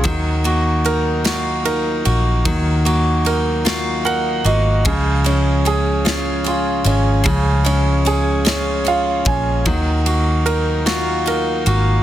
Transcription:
<<
  \new Staff \with { instrumentName = "Grand piano" } { \time 6/8 \key ees \dorian \tempo 4. = 50 ees8 ges'8 bes'8 ges'8 bes'8 ges'8 | ees8 ges'8 bes'8 ges'8 <bes' ges''>8 <ges' ees''>8 | des8 des'8 aes'8 des'8 f'8 des'8 | des8 des'8 aes'8 des'8 <f' f''>8 <des' aes''>8 |
ees8 ges'8 bes'8 ges'8 bes'8 ges'8 | }
  \new Staff \with { instrumentName = "Steel-string acoustic guitar" } { \time 6/8 \key ees \dorian ges8 bes8 ees'8 f'8 ees'8 bes8 | ges8 bes8 ees'8 f'8 ees'8 bes8 | f8 aes8 des'8 f'8 des'8 aes8 | f8 aes8 des'8 f'8 des'8 aes8 |
ges8 bes8 ees'8 f'8 ees'8 bes8 | }
  \new Staff \with { instrumentName = "Fingered electric bass" } { \clef bass \time 6/8 \key ees \dorian ees,2~ ees,8 bes,,8 | ees,2~ ees,8 aes,,8 | des,2~ des,8 aes,,8 | des,2~ des,8 bes,,8 |
ees,2~ ees,8 aes,,8 | }
  \new DrumStaff \with { instrumentName = "Drums" } \drummode { \time 6/8 <bd cymr>8 cymr8 cymr8 <cymr sn>8 cymr8 cymr8 | <bd cymr>8 cymr8 cymr8 <cymr sn>8 cymr8 cymr8 | <bd cymr>8 cymr8 cymr8 <cymr sn>8 cymr8 cymr8 | <bd cymr>8 cymr8 cymr8 <cymr sn>8 cymr8 <bd cymr>8 |
<bd cymr>8 cymr8 cymr8 <cymr sn>8 cymr8 cymr8 | }
>>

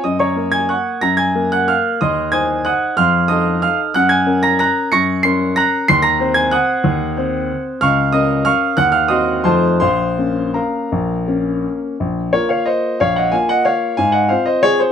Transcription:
\new Staff \with { instrumentName = "Grand piano" } { \time 3/4 \key bes \minor \tempo 4 = 182 << { <ees'' ees'''>8 <des'' bes'' des'''>4 <aes'' aes'''>8 <ges'' des''' ges'''>4 | <bes'' bes'''>8 <aes'' aes'''>4 <ges'' ges'''>8 <f'' f'''>4 | <ees'' c''' ees'''>4 <aes'' ees''' aes'''>4 <ges'' ees''' ges'''>4 | <f'' c''' f'''>4 <ees'' c''' ees'''>4 <f'' f'''>8 r8 |
<ges'' ges'''>8 <aes'' aes'''>4 <bes'' bes'''>8 <bes'' ges''' bes'''>4 | <des''' bes''' des''''>4 <c''' c''''>4 <bes'' ges''' bes'''>4 | <c''' c''''>8 <bes'' bes'''>4 <aes'' aes'''>8 <ges'' ees''' ges'''>4~ | <ges'' ees''' ges'''>2~ <ges'' ees''' ges'''>8 r8 |
<f'' des''' f'''>4 <ees'' ees'''>4 <f'' des''' f'''>4 | <ges'' ges'''>8 <f'' f'''>8 <ees'' c''' ees'''>4 <c'' a'' c'''>4 | <c'' f'' c'''>2 <bes' f'' bes''>4~ | <bes' f'' bes''>2~ <bes' f'' bes''>8 r8 |
r4 <bes' des''>8 <des'' f''>8 <c'' ees''>4 | <des'' f''>8 <ees'' ges''>8 <f'' aes''>8 <ees'' ges''>8 <des'' f''>4 | <f'' aes''>8 <ees'' ges''>8 <c'' f''>8 <c'' ees''>8 <aes' des''>8 <aes' c''>8 | } \\ { ges,4 <bes bes'>2 | ges,4 <bes bes'>2 | ees,4 <ees' c''>2 | f,4 <ees' a'>2 |
ges,4 <des' bes'>2 | ges,4 <des' bes'>2 | ees,4 <c' c''>2 | ees,4 <c' c''>2 |
des,4 <des' bes'>2 | ees,4 <c' ges'>4 <f, f a ees'>4 | bes,,4 <bes des'>2 | bes,,4 <bes des'>2 |
bes,,4 <bes f'>2 | bes,,4 <bes f'>2 | aes,4 <c' f'>2 | } >> }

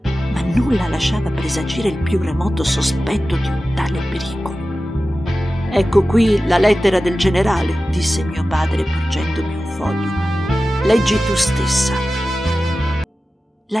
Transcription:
<<
  \new Staff \with { instrumentName = "Trumpet" } { \time 4/4 \key c \major \tempo 4 = 92 r1 | r1 | r1 | r2. g'4 |
a'8 c''4 b'2~ b'8 | }
  \new Staff \with { instrumentName = "Reed electric piano" } { \time 4/4 \key c \major r1 | r1 | r1 | r1 |
<g c' e' a'>1 | }
  \new Staff \with { instrumentName = "Clean electric guitar" } { \time 4/4 \key c \major <c e g c' g' a'>4 <g c' g' a'>4 <c e g c' g' a'>2 | <c e g c' g' a'>4 <g c' g' a'>4 <c e g c' g' a'>2 | <f a c' e' a'>4. <c' e' a'>8 <f a c' e' a'>4. <ees g c' g' bes'>8~ | <ees g c' g' bes'>4 <g c' g' bes'>8 <c' g' bes'>8 <ees g c' g' bes'>2 |
<c e g c' e' a'>16 <g c' e' a'>8. <c e g c' e' a'>8 <g c' e' a'>8. <g c' e' a'>16 <g c' e' a'>8 <c e g c' e' a'>8 <g c' e' a'>16 <g c' e' a'>16 | }
  \new Staff \with { instrumentName = "Fingered electric bass" } { \clef bass \time 4/4 \key c \major c,8. b,,16 a,,8 c,4. e,8 d,8 | c,8. d,16 c,8 c,4. e,8 d,8 | f,,8. g,,16 f,,8 a,,4. c,8 ees,8 | ees,8. f,16 ees,8 ees,4. g,8 f,8 |
c,8. b,,16 a,,8 c,4. e,8 d,8 | }
>>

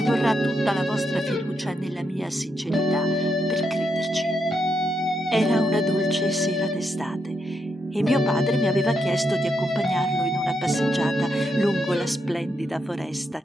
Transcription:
<<
  \new Staff \with { instrumentName = "Lead electric guitar" } { \time 6/8 \key b \dorian \tempo 4. = 45 cis''4. r4. | d''4 e''4 fis''4 | d''4. r4. | d''4 e''4 fis''4 |
cis''4. r4. | }
  \new Staff \with { instrumentName = "Tine electric piano" } { \time 6/8 \key b \dorian <d a b cis' fis' gis'>2. | <e gis b d' fis'>2. | <e gis b d' fis'>2. | <cis d a b fis'>2. |
<d a b cis' a'>2. | }
>>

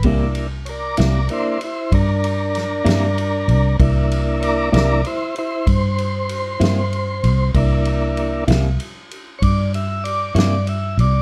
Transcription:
<<
  \new Staff \with { instrumentName = "Tonewheel organ" } { \time 12/8 \key c \major \tempo 4. = 64 << { r4 <bes' cis'' d''>8 <bes' d''>8 c''8 <e' c''>8 <d' bes'>2. | r4 <bes' cis'' d''>8 <bes' d''>8 <e' c''>8 <e' c''>8 c''2. | r2. <cis'' d''>8 e''8 d''8 <cis'' d''>8 e''8 d''8 | } \\ { <bes d' e'>8 r4. <bes d' e'>8 r2. r8 | <bes d' e'>4. <bes d' e'>8 r1 | <bes d' e'>4. r1 r8 | } >> }
  \new Staff \with { instrumentName = "Clean electric guitar" } { \clef bass \time 12/8 \key c \major <c g bes e'>8 r4 <c g bes e'>8 r2 r8 <c g bes e'>8 r4 | r4. <c g bes e'>8 r2 r8 <c g bes e'>8 r4 | r4. <c g bes e'>8 r2 r8 <c g bes e'>8 r4 | }
  \new Staff \with { instrumentName = "Fingered electric bass" } { \clef bass \time 12/8 \key c \major c,4. c,8 r4 g,4. g,4 c,8 | c,4. c,8 r4 g,4. g,4 c,8 | c,4. c,8 r4 g,4. g,4 c,8 | }
  \new DrumStaff \with { instrumentName = "Drums" } \drummode { \time 12/8 <bd cymr>8 cymr8 cymr8 <cymr sn>8 cymr8 cymr8 <bd cymr>8 cymr8 <cymr sn>8 <cymr sn>8 cymr8 cymr8 | <bd cymr>8 cymr8 cymr8 <cymr sn>8 cymr8 cymr8 <bd cymr>8 cymr8 cymr8 <cymr sn>8 cymr8 cymr8 | <bd cymr>8 cymr8 cymr8 <cymr sn>8 cymr8 cymr8 <bd cymr>8 cymr8 cymr8 <cymr sn>8 cymr8 cymr8 | }
>>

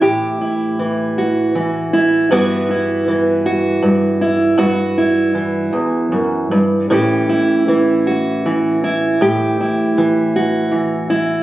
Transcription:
\new Staff \with { instrumentName = "Steel-string acoustic guitar" } { \time 6/8 \key a \mixolydian \tempo 4. = 53 << { g'8 e'4 fis'4 e'8 | <e b e' fis'>8 e'4 fis'4 e'8 | fis'8 e'2~ e'8 | <e cis' e' g'>8 e'4 fis'4 e'8 |
g'8 e'4 fis'4 e'8 | } \\ { <a, e>4 e4 e4 | g,4 e4 g,4 | g,4 e8 e,8 fis,8 g,8 | a,4 e4 e4 |
a,4 e4 e4 | } >> }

